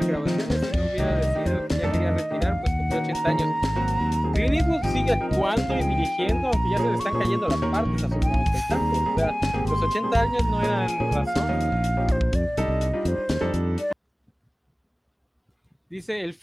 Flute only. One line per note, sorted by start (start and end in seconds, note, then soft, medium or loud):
0.49 0.73 C5 medium
0.72 0.99 D5 medium
0.97 1.48 D#5 medium
1.47 1.70 C5 medium
1.70 1.93 D5 medium
1.91 2.42 D#5 medium
2.41 2.64 F5 medium
2.63 3.14 F#5 medium
3.13 4.36 A#5 medium
4.34 4.57 D#5 medium
4.56 4.84 F5 medium
4.82 5.30 G5 medium
5.30 5.54 D#5 medium
5.53 5.82 F5 medium
5.80 6.29 G5 medium
6.29 6.54 G#5 medium
6.52 7.01 A#5 medium
7.00 7.94 C#6 medium
8.23 8.73 G#5 medium
8.72 9.19 A#5 medium
9.21 9.65 G#5 medium
9.68 10.12 C6 loud
10.16 10.80 A#5 medium
10.78 11.25 G#5 medium
11.26 12.13 F5 medium
12.12 12.37 C5 medium
12.35 12.60 D5 medium
12.58 13.10 D#5 medium
13.08 13.52 C5 medium
13.80 13.93 D5 medium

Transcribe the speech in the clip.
en grabaciones y no hubiera decidido que ya quería retirar, pues cumplió 80 años. Clint Eastwood sigue actuando y dirigiendo, aunque ya se le están cayendo las partes a sus noventa y tantos. O sea, los 80 años no eran razón. Dice,